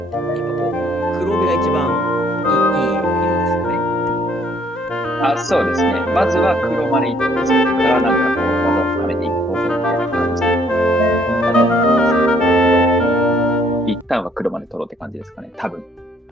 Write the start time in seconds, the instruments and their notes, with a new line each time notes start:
0.12 bassoon A#2, french horn D3, clarinet F4, oboe D5, flute F5
0.28 flute D#5
0.58 flute F5
0.71 bassoon F2, french horn F3, clarinet D4, oboe C5, flute G5
1.02 flute A5
1.30 french horn F3, clarinet C4, oboe A4, flute C6
1.59 french horn G3
1.87 bassoon A#2, french horn F3, clarinet D4, oboe A#4
2.44 bassoon D#2, french horn G3, clarinet D#4, oboe C5, flute D#6
2.73 flute G5
3.02 bassoon F2, french horn F3, clarinet D#4, oboe C5, flute A5
3.50 flute A5
3.64 bassoon A#2, french horn F3, clarinet D4, oboe A#4, flute A#5
4.28 oboe C5
4.43 oboe A#4
4.76 oboe C5
4.90 bassoon A#2, oboe F4
5.05 oboe D#4
5.20 clarinet D4, flute F5
5.35 oboe F4
5.48 bassoon F2, french horn C4, oboe G4
5.77 clarinet C4, oboe A4, flute F5
5.93 oboe A#4
6.05 bassoon F2, french horn A3, oboe C5
6.34 clarinet D#4, flute A5
6.62 bassoon A#2, french horn A#3
6.90 french horn C4, clarinet D4, flute A#5
7.19 bassoon D#2, oboe G4
7.36 oboe F4
7.48 clarinet C4, oboe A4, flute G5
7.65 oboe G4
7.77 bassoon D#2, oboe A4
7.94 oboe F4
8.06 clarinet C4, oboe G4, flute G5
8.35 bassoon F2, french horn D4, oboe F4
8.66 clarinet D4, flute A#5
8.95 bassoon F2, clarinet G4
9.24 clarinet F4, flute A5
9.54 bassoon A#2, french horn D4, oboe F4
9.69 oboe D#4
9.84 clarinet D4, oboe G4, flute F5
9.99 oboe F4
10.12 bassoon F2, french horn C4, oboe G4
10.41 clarinet C4, oboe A4, flute F5
10.69 bassoon F2, french horn A3, oboe C5
10.98 clarinet A3, french horn A3, flute D#5
11.27 bassoon A#2, french horn A#3
11.42 oboe D5
11.54 clarinet A#3, flute D5, oboe D#5
11.70 oboe F5
11.83 bassoon D#2, clarinet C4, flute D#5, oboe D#5
11.98 oboe A#4
12.12 oboe G4
12.27 oboe A#4
12.40 bassoon F2, clarinet C4, french horn C4, oboe A4, flute D#5
12.87 oboe A4
13.00 bassoon A#2, clarinet A#3, french horn D4, oboe A#4, flute D5